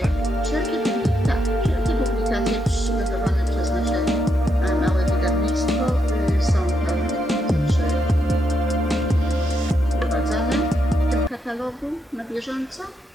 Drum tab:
HH |x-x-x-x-x-x-x-x-|x-x-x-x-x-x-x-x-|x-x-x-x-x-x-x-x-|x-x-x-x-x-x-x-x-|
SD |--------o-------|--------o-------|--------o-------|--------o-------|
BD |o---------o-o---|o---------o-----|o---------o-o---|o---------o---o-|

HH |x-x-x-x-x-x-x-x-|x-x-x-x-x-x-x-x-|x-x-x-x-x-x-x-x-|
SD |--------o-------|--------o-------|---r----o-------|
BD |o---------o-o---|o---------o-----|o---------o-o---|